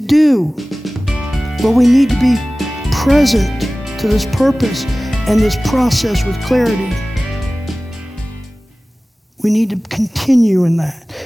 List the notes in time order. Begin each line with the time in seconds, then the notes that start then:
0.58 snare
0.71 snare
0.85 snare
0.96 mid tom
1.07 D2 D3 A3 D4 F#4 D5, kick, closed hi-hat
1.22 snare
1.33 D2 D4 F#4 D5 F#5, kick, closed hi-hat
1.58 A3 D4 F#4 D5, snare, closed hi-hat
1.84 D3 A3 D4 F#4, closed hi-hat
2.09 D2 D3 A3 D4 F#4 D5 F#5, kick, closed hi-hat
2.35 A5, closed hi-hat
2.59 D3 A3 D4 F#4 D5 A5, snare, closed hi-hat
2.84 D2 F#4 D5 B5, kick, closed hi-hat
2.89 D4
3.08 C2 C3 E3 G3 C4 E4 C5 G5, kick, closed hi-hat
3.36 A1 G3 C4 E4 C5 G5, kick, closed hi-hat
3.60 G3 C4 E4 C5 D5, snare, closed hi-hat
3.85 C3 E3 G3 C4 E4, closed hi-hat
4.11 C2 C3 E3 G3 C4 E4 C5, kick, closed hi-hat
4.37 closed hi-hat
4.62 C3 E3 G3 C4 E4 C5, snare, closed hi-hat
4.87 C2 G3 C4 E4 C5, kick, closed hi-hat
5.11 A1 A2 E3 A3 C#4 E4 C#5 E5, kick, closed hi-hat
5.15 E4
5.38 A1 A3 C#4 E4 C#5 F#5, kick, closed hi-hat
5.61 A3 C#4 E4 C#5, snare, closed hi-hat
5.89 A2 E3 A3 C#4 E4, closed hi-hat
6.14 A1 A2 E3 A3 C#4 E4 C#5 F#5, kick, closed hi-hat
6.39 A5, closed hi-hat
6.65 A2 E3 A3 C#4 E4 C#5, snare, closed hi-hat
6.69 E4
6.91 A1 C#4 E4 C#5, kick, closed hi-hat
6.95 A3
7.16 G1 G2 D3 G3 B3 D4 G4 B4 D5, kick, closed hi-hat
7.31 snare
7.42 E1 G4 B4, kick, closed hi-hat
7.46 D4
7.67 G3 D4 G4 B4, snare, closed hi-hat
7.92 D3 G3 B3 D4 G4, closed hi-hat
7.96 G2
8.15 G1 G3 C5, kick, closed hi-hat
8.19 D4 G4 B4
8.44 closed hi-hat
8.67 G2 D3 G3 B3 D4 G4 B4, snare
8.83 high tom
8.93 G1 D4 G4 B4, mid tom
9.06 floor tom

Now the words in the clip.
do? Well, we need to be present to this purpose and this process with clarity. We need to continue in that.